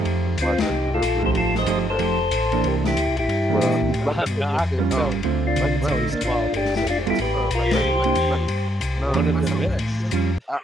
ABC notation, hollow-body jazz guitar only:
X:1
M:4/4
L:1/8
Q:"Swing" 1/4=185
K:Cmix
V:1 name="Hollow-body jazz guitar"
[F,A,_EG]2 z4 z [F,A,EG]- | [F,A,_EG]2 [F,A,EG] z [F,A,EG] z2 [=E,B,D]- | [E,B,D]2 z3 [E,B,D]3 | z4 z [G,^C^E]3 |
[D,A,CF]4- [D,A,CF] z3 | z3 [G,=B,FA] z4 | z [B,DE] z6 | [E,B,DG]3 z3 [G,^CF] z |]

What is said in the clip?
that's why Justin Herbert is one of the best. But uh, What's the like I No, I I could said, uh, tell. I like- tell he smiled when he said that too. uh, like- Yeah, like- he like- like- did. no, One of I the still best. I,